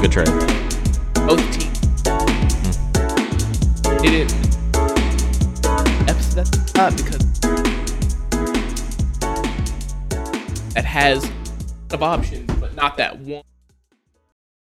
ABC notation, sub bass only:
X:1
M:4/4
L:1/16
Q:"Swing 16ths" 1/4=134
K:E
V:1 name="Sub bass" clef=bass
E,,,3 E,,,3 E,,,4 G,,, z E,,,4 | F,,,3 F,,,3 F,,,4 z3 F,, A,, E,,, | A,,,3 A,,,3 A,,,4 C,, z B,,,4 | B,,,3 B,,,3 B,,,4 z3 B,,, F,,, F,,, |
E,,,3 E,,,3 E,,,4 G,,, z E,,,4 | F,,,3 F,,,3 F,,,4 z3 F,, A,, E,,, | A,,,3 A,,,3 A,,,4 C,, z B,,,4 | B,,,3 B,,,3 B,,,4 z4 D,, F,,, |]